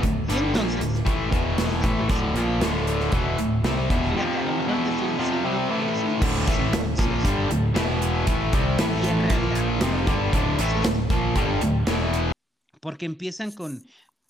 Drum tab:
CC |----------------|----------------|----------------|x---------------|
HH |x-x-x-x-x-x-x-x-|x-x-x-x-x-x-x-x-|----------------|--x-x-x-x-x-x-x-|
SD |----o--o----oo--|----o--o----o---|----------------|----o-------o---|
BD |o-------o-o---o-|o-------o-----o-|----------------|o-o---o-o-------|

CC |----------------|----------------|
HH |x-x-x-x-x-x-x-x-|x-x-x-x-x-x-x-x-|
SD |----o-------o---|----o-------o---|
BD |o-o-----o-----o-|o-----o-o-------|